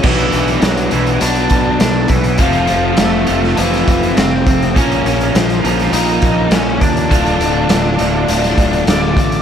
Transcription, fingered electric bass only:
\new Staff \with { instrumentName = "Fingered electric bass" } { \clef bass \time 4/4 \key d \dorian \tempo 4 = 102 b,,8 b,,8 b,,8 b,,8 b,,8 b,,8 b,,8 b,,8 | f,,8 f,,8 f,,8 f,,8 f,,8 f,,8 f,,8 f,,8 | bes,,8 bes,,8 bes,,8 bes,,8 bes,,8 bes,,8 bes,,8 ees,8 | d,,8 d,,8 d,,8 d,,8 d,,8 d,,8 d,,8 a,,8 | }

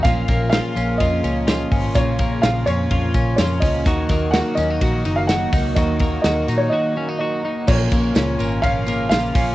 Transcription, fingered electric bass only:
\new Staff \with { instrumentName = "Fingered electric bass" } { \clef bass \time 4/4 \key bes \phrygian \tempo 4 = 126 bes,,8 bes,,8. r16 bes,,8 f,8 des,4 aes,,8 | bes,,4 bes,,8 f,8 f,8 bes,,8 f,8 des,8 | ees,8 ees,8. r16 ees,8 bes,,8 ges,,4 des,8 | ees,4 ees,8 bes,8 r2 |
bes,,8 bes,,8 des,8 aes,,4. bes,,8 bes,,8 | }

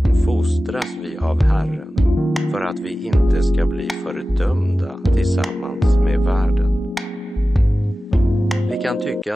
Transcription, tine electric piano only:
\new Staff \with { instrumentName = "Tine electric piano" } { \time 4/4 \key ees \minor \tempo 4 = 78 << { r1 | r1 | r2. <ees' c''>16 <ges' ees''>16 <ees' c''>16 bes'16 | } \\ { <f ges bes des' ees' f'>4~ <f ges bes des' ees' f'>16 r4 r16 <ges bes des' ees' fes' f'>4 r8 | <ges aes bes des' f' aes'>4~ <ges aes bes des' f' aes'>16 r4 r16 <ges bes des' f' bes'>4 <ges bes c' ees' aes'>8~ | <ges bes c' ees' aes'>4 r4. <ges bes c' ees' f'>4 r8 | } >> }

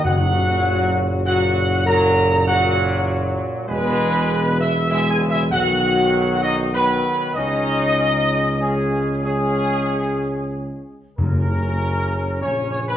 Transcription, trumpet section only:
\new Staff \with { instrumentName = "Trumpet section" } { \time 3/4 \key cis \dorian \tempo 4 = 98 fis''2 fis''4 | ais''4 fis''4 r4 | b'4. e''8 \tuplet 3/2 { e''8 gis''8 e''8 } | fis''4. dis''8 b'4 |
dis''2 gis'4 | gis'2~ gis'8 r8 | \key fis \major ais'2 cis''8 cis''16 b'16 | }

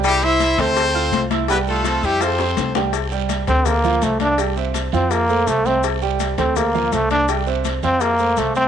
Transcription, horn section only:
\new Staff \with { instrumentName = "Horn section" } { \time 4/4 \key c \major \tempo 4 = 166 <g e' g'>8 <e' c'' e''>4 <c' a' c''>4.~ <c' a' c''>16 r8. | <b g' b'>8 <a f' a'>4 <g e' g'>8 <c' a' c''>4. r8 | r1 | r1 |
r1 | r1 | }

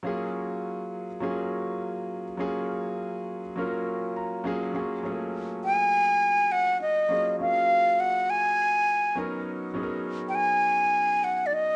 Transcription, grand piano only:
\new Staff \with { instrumentName = "Grand piano" } { \time 4/4 \key fis \major \tempo 4 = 102 << { r1 | r2. ais''8 eis''8 | r1 | r1 |
r1 | } \\ { <fis ais cis' eis' gis'>4. r8 <fis ais cis' eis' gis'>4. r8 | <fis ais cis' eis' gis'>4. r8 <fis ais cis' eis' ais'>4. <fis ais cis' eis' gis'>8 | <fis ais cis' eis' gis'>8 <fis a ais cis' eis' gis'>4. r2 | <fis ais cis' eis' gis'>8 <fis ais cis' eis' ais'>4. r4. <fis b cis' dis' ais'>8~ |
<fis b cis' dis' ais'>8 <fis b cis' dis' gis' ais'>4. r2 | } >> }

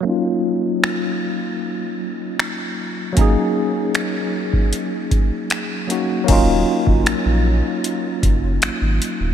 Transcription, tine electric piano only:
\new Staff \with { instrumentName = "Tine electric piano" } { \time 4/4 \key ees \minor \tempo 4 = 77 <ges bes des' ees' f'>1 | <ges bes des' ees' aes'>2.~ <ges bes des' ees' aes'>8 <ges bes des' ees' ges'>8 | <ges bes des' ees' f'>1 | }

